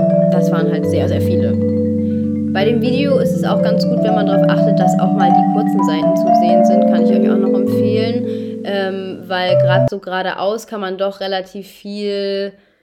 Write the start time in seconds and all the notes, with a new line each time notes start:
Already playing: D3 F#3
0.00 E5
0.10 E3 D5
0.22 F#3
0.34 D4 B4
0.47 E4
0.58 F#3 A4
0.72 D4
0.83 G2 B4
0.90 B4
0.96 A3 B4
1.05 B4
1.09 G3 B4
1.18 A3 B4
1.26 B4
1.33 G3 B4
1.40 B4
1.47 A3 B4
1.54 B4
1.61 D4 B4
1.69 B4
1.73 A3 B4
1.86 G3
1.99 A3
2.11 D3
2.24 D4
2.36 A3
2.48 D3
2.60 D3 A4
2.73 F#3
2.86 E3 B4
2.98 F#3
3.10 E3 C5
3.22 F#3
3.35 E4
3.48 F#3 D5
3.59 E3 C5
3.70 F#3
3.83 D4 D5
3.97 E4 E5
4.08 F#3 F#5
4.20 D4
4.33 E3 D5
4.46 G3
4.58 F#3 E5
4.68 G3
4.81 F#3 F#5
4.94 G3
5.07 D4
5.19 G3 G5
5.30 F#3 F#5
5.42 G3
5.54 D4
5.67 G3
5.79 D4 B5
5.91 G3
6.02 F3 E5
6.14 A3
6.27 G3 F5
6.38 A3
6.49 G3 D5
6.60 A3
6.72 C4 C5
6.86 A3
6.98 G3 B4
7.09 A3 G4
7.22 C4 A4
7.35 A3
7.46 C4 B4
7.59 A3
7.67 A2 G3 B3
7.72 B4
8.24 A4
9.49 C3 D5
9.74 B3 E5